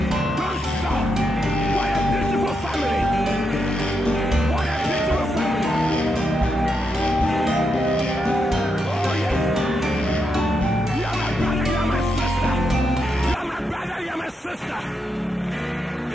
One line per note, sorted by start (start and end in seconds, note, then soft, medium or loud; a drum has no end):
0.00 0.36 D3 medium
0.00 0.36 A3 medium
0.00 0.37 C4 medium
0.00 0.37 F#4 medium
0.10 0.86 D2 loud
0.10 0.37 D4 medium
0.10 0.64 C6 loud
0.10 short guiro medium
0.37 0.63 F#4 medium
0.37 muted steel-string acoustic guitar stroke medium
0.37 high conga soft
0.37 long guiro medium
0.63 0.89 A3 soft
0.63 0.89 C4 soft
0.63 0.89 F#4 soft
0.63 1.15 A4 medium
0.63 1.17 F#5 medium
0.63 high conga soft
0.89 2.15 G1 medium
0.89 1.15 D3 medium
0.89 1.15 A3 medium
0.89 1.16 C4 medium
0.89 1.15 F#4 medium
0.89 high conga medium
0.89 short guiro medium
1.16 1.43 A3 soft
1.16 1.42 C4 soft
1.16 1.41 D4 medium
1.16 1.41 F#4 soft
1.16 3.00 G5 loud
1.16 high conga medium
1.16 short guiro medium
1.43 1.68 D3 medium
1.43 1.68 G3 medium
1.43 1.69 A#3 medium
1.43 1.94 D4 medium
1.43 1.69 D4 medium
1.43 1.68 G4 medium
1.43 long guiro medium
1.69 1.95 A#3 soft
1.69 1.95 D4 soft
1.69 1.94 G4 soft
1.69 high conga soft
1.94 2.46 D3 medium
1.94 2.46 G3 medium
1.94 2.47 A#3 medium
1.94 2.47 D4 medium
1.94 2.46 G4 medium
1.94 2.47 G4 medium
1.94 high conga medium
1.94 short guiro medium
2.21 2.96 D2 medium
2.21 short guiro medium
2.47 2.73 A#4 medium
2.47 muted steel-string acoustic guitar stroke medium
2.47 high conga soft
2.47 long guiro medium
2.73 3.00 A#3 soft
2.73 3.00 D4 soft
2.73 2.99 G4 soft
2.73 3.25 G4 medium
2.73 high conga soft
3.00 4.25 G1 medium
3.00 3.25 D3 medium
3.00 3.26 G3 medium
3.00 3.26 A#3 medium
3.00 3.26 D4 medium
3.00 3.25 G4 medium
3.00 high conga soft
3.00 short guiro medium
3.26 3.52 A#3 soft
3.26 3.52 D4 soft
3.26 3.51 G4 medium
3.26 3.52 D5 medium
3.26 high conga medium
3.26 short guiro medium
3.52 3.78 D3 medium
3.52 3.78 G3 medium
3.52 3.78 A#3 medium
3.52 3.78 D4 medium
3.52 3.78 A4 medium
3.52 long guiro medium
3.79 4.05 A#3 soft
3.79 4.05 D4 soft
3.79 4.30 G4 medium
3.79 4.04 A4 soft
3.79 high conga soft
4.05 4.57 D3 medium
4.05 4.57 G3 medium
4.05 4.57 A#3 medium
4.05 4.57 D4 medium
4.05 4.58 A4 medium
4.05 high conga loud
4.05 short guiro medium
4.31 5.06 D2 medium
4.31 4.57 D4 medium
4.31 high conga soft
4.31 short guiro medium
4.58 4.83 G4 medium
4.58 4.84 D5 medium
4.58 muted steel-string acoustic guitar stroke medium
4.58 high conga soft
4.58 long guiro medium
4.84 5.09 A#3 soft
4.84 5.10 D4 soft
4.84 5.09 A4 soft
4.84 5.35 A4 medium
4.84 5.16 D#5 medium
4.84 high conga soft
5.09 6.35 D#2 medium
5.09 5.35 D3 medium
5.09 5.36 G3 medium
5.09 5.36 A#3 medium
5.09 5.36 D4 medium
5.09 5.35 A4 medium
5.09 high conga soft
5.09 short guiro medium
5.14 5.38 F5 medium
5.36 5.62 A#3 soft
5.36 5.62 D4 soft
5.36 5.61 D#4 medium
5.36 5.62 A4 medium
5.36 5.68 G5 medium
5.36 high conga medium
5.36 short guiro medium
5.62 5.88 D#3 medium
5.62 5.88 G3 medium
5.62 5.88 A#3 medium
5.62 6.14 D#4 medium
5.62 5.89 D#4 medium
5.62 5.88 G4 medium
5.62 5.91 A5 loud
5.62 high conga soft
5.62 long guiro medium
5.89 6.15 A#3 soft
5.89 6.15 D#4 soft
5.89 6.14 G4 medium
5.89 6.21 C5 soft
6.15 6.67 D#3 medium
6.15 6.67 G3 medium
6.15 6.67 A#3 medium
6.15 6.68 D#4 medium
6.15 6.67 G4 medium
6.15 6.68 G4 medium
6.15 high conga medium
6.15 short guiro medium
6.19 6.45 D#5 medium
6.41 7.16 A#1 medium
6.41 6.73 G5 medium
6.41 high conga soft
6.41 short guiro medium
6.68 6.93 A#4 medium
6.68 6.95 A5 medium
6.68 muted steel-string acoustic guitar stroke medium
6.68 high conga soft
6.68 long guiro medium
6.94 7.20 A#3 soft
6.94 7.20 D#4 soft
6.94 7.19 G4 soft
6.94 7.45 G4 medium
6.94 7.26 G5 medium
6.94 high conga soft
7.20 8.45 D#2 medium
7.20 7.45 D#3 medium
7.20 7.46 G3 medium
7.20 7.46 A#3 medium
7.20 7.46 D#4 medium
7.20 7.46 G4 medium
7.20 high conga medium
7.20 short guiro medium
7.25 7.49 A5 medium
7.47 7.73 A#3 soft
7.47 7.72 D#4 soft
7.47 7.72 G4 soft
7.47 7.98 D#5 medium
7.47 7.79 F5 medium
7.47 high conga medium
7.47 short guiro medium
7.72 7.98 D#3 medium
7.72 7.98 G3 medium
7.72 7.99 C4 medium
7.72 7.98 G4 medium
7.72 high conga soft
7.72 long guiro medium
7.78 8.03 D#5 medium
7.99 8.25 G3 soft
7.99 8.25 C4 soft
7.99 8.50 G4 medium
7.99 8.24 G4 soft
7.99 8.31 D5 medium
7.99 high conga soft
8.25 8.76 D#3 medium
8.25 8.77 G3 medium
8.25 8.77 C4 medium
8.25 8.77 G4 medium
8.25 8.53 C5 medium
8.25 high conga loud
8.25 short guiro medium
8.51 9.26 G2 medium
8.51 8.77 D#4 medium
8.51 8.83 A#4 medium
8.51 high conga soft
8.51 short guiro medium
8.78 9.03 G4 medium
8.78 9.07 A4 medium
8.78 muted steel-string acoustic guitar stroke medium
8.78 high conga soft
8.78 long guiro medium
9.03 9.29 G3 soft
9.03 9.29 C4 soft
9.03 9.29 G4 soft
9.03 9.55 C5 medium
9.03 9.35 C5 medium
9.03 high conga soft
9.29 10.54 D2 medium
9.29 9.55 D#3 medium
9.29 9.55 G3 medium
9.29 9.55 C4 medium
9.29 9.54 G4 medium
9.29 high conga soft
9.29 short guiro medium
9.34 9.60 D#5 medium
9.55 9.82 G3 soft
9.55 9.81 C4 soft
9.55 9.81 D4 medium
9.55 9.81 G4 medium
9.55 9.88 D5 medium
9.55 high conga medium
9.55 short guiro medium
9.82 10.07 D3 medium
9.82 10.08 A3 medium
9.82 10.33 D4 medium
9.82 10.08 D4 medium
9.82 10.07 F#4 medium
9.82 long guiro medium
9.87 10.05 C5 medium
10.04 10.22 D#5 medium
10.08 10.33 A3 soft
10.08 10.34 D4 soft
10.08 10.34 F#4 soft
10.08 high conga soft
10.21 10.39 F#5 medium
10.34 10.85 D3 medium
10.34 10.86 A3 medium
10.34 10.86 D4 medium
10.34 10.85 F#4 medium
10.34 10.87 F#4 medium
10.34 10.61 A5 loud
10.34 high conga loud
10.34 short guiro medium
10.61 11.35 A1 medium
10.61 10.86 G5 medium
10.61 high conga soft
10.61 short guiro medium
10.87 11.12 A4 medium
10.87 11.05 F#5 medium
10.87 muted steel-string acoustic guitar stroke medium
10.87 high conga soft
10.87 long guiro medium
11.13 11.38 A3 soft
11.13 11.39 D4 soft
11.13 11.64 F#4 medium
11.13 11.39 F#4 soft
11.13 high conga soft
11.38 12.64 F1 medium
11.38 11.64 D3 medium
11.38 11.65 A3 medium
11.38 11.65 D4 medium
11.38 11.64 F#4 medium
11.38 high conga medium
11.38 short guiro medium
11.65 11.90 A3 soft
11.65 11.91 D4 soft
11.65 11.91 F#4 soft
11.65 12.16 D5 medium
11.65 11.96 D6 loud
11.65 high conga medium
11.65 short guiro medium
11.91 12.16 D3 medium
11.91 12.17 A3 medium
11.91 12.17 C4 medium
11.91 12.15 F4 medium
11.91 long guiro medium
11.95 12.21 C6 medium
12.17 12.42 A3 soft
12.17 12.43 C4 soft
12.17 12.43 F4 soft
12.17 12.69 F4 medium
12.17 12.50 A#5 medium
12.17 high conga soft
12.43 12.95 D3 medium
12.43 12.95 A3 medium
12.43 12.95 C4 medium
12.43 12.95 F4 medium
12.43 high conga loud
12.43 short guiro medium
12.48 12.71 A5 medium
12.70 13.34 C2 medium
12.70 12.96 D4 medium
12.70 13.02 G5 medium
12.70 high conga soft
12.70 short guiro medium
12.96 13.22 F4 medium
12.96 muted steel-string acoustic guitar stroke medium
12.96 high conga soft
12.96 long guiro medium
13.01 13.19 A5 medium
13.18 13.34 A#5 loud
13.22 13.34 A3 soft
13.22 13.34 C4 soft
13.22 13.34 F4 soft
13.22 13.34 A4 medium
13.22 high conga soft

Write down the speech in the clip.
Don't up. What a beautiful family. What a beautiful family. Oh yes. You are my brother, you are my sister. You are my brother, you are my sister.